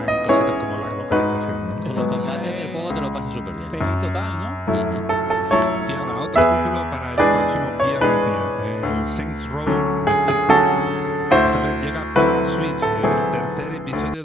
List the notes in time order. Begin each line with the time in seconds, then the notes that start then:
Already playing: C#2 E3 B3 C#4 G#4 B4 E5 F#5
0.08 D#5
0.28 E3 B3 C#4 E4 G#4 C#5
1.11 G#2 D#4 F#4 B4
1.97 F#3 G#3 B3
2.90 C#2
3.81 F#2
4.67 F#3 A3 E4
5.09 A4
5.30 A4
5.51 F#3 A3 E4 A4 C#5
6.36 E2 G#4 B4 E5
7.18 E3 G#3 D4 G#4 B4 D5
7.80 C#5
8.01 E3 G#3 D4 G#4 B4
8.83 D2
9.66 D3 F#3 C#4
10.07 G#4
10.28 G#4
10.48 D3 F#3 C#4 F#4 A4
11.31 D2 E4 F#4 C5
12.15 D3 E3 F#3 C4 E4 F#4 B4
12.82 A4
13.03 D3 E3 F#3 C4 E4 G#4
13.93 D2